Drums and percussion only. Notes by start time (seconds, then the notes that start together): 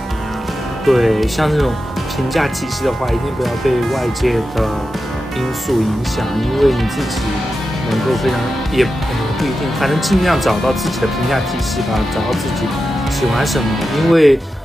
0.10 kick, open hi-hat
0.48 snare, open hi-hat
0.86 open hi-hat
1.23 kick, open hi-hat
1.60 kick, open hi-hat
1.96 snare, open hi-hat
2.35 open hi-hat
2.71 open hi-hat
3.08 kick, open hi-hat
3.45 snare, open hi-hat
3.82 open hi-hat
4.20 kick, open hi-hat
4.57 kick, open hi-hat
4.94 snare, open hi-hat
5.31 open hi-hat
5.69 open hi-hat
6.06 kick, open hi-hat
6.43 kick
6.62 kick
6.80 kick
6.99 snare
7.16 kick, crash
7.54 open hi-hat
7.91 snare, open hi-hat
8.29 open hi-hat
8.66 kick, open hi-hat
9.02 kick, open hi-hat
9.39 snare, open hi-hat
9.75 open hi-hat
10.13 kick, open hi-hat
10.49 open hi-hat
10.87 snare, open hi-hat
11.23 open hi-hat
11.59 kick, open hi-hat
11.78 snare
11.96 kick, open hi-hat
12.33 snare, open hi-hat
12.71 open hi-hat
13.07 kick, open hi-hat
13.45 open hi-hat
13.81 snare, open hi-hat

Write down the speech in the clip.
对，像这种评价体系的话，一定不要被外界的因素影响，因为你自己能够非常也诶不一定，反正尽量找到自己的评价体系吧，找到自己喜欢什么，因为